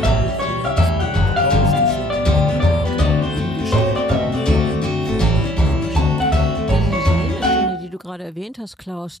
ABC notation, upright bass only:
X:1
M:4/4
L:1/8
Q:"Swing" 1/4=162
K:Ador
V:1 name="Upright bass" clef=bass
A,,, z ^C,, C,, E,, z F,,, z | G,,, z B,,, B,,, D,, z E,, z | D,, z F,, F,, A,, z B,, z | D,, z F,, G,,, A,,, z ^C,, z |
D,, z D,, z A,,, z E,, z | D,, z6 z |]